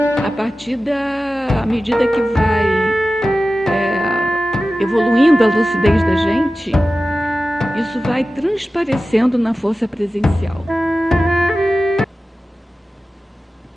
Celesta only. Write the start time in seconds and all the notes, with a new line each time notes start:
Already playing: D5
1.92 A#5
2.37 A5
3.23 G5
3.67 F5
4.98 F5
5.86 E5
6.01 E5
6.09 E5
6.15 E5
6.23 E5
6.30 E5
6.72 D5
10.67 E5
11.11 F5
11.23 F5
11.31 F5
11.40 F5
11.46 F5
11.55 F5
11.61 F5
11.69 F5
11.83 F5
11.99 F5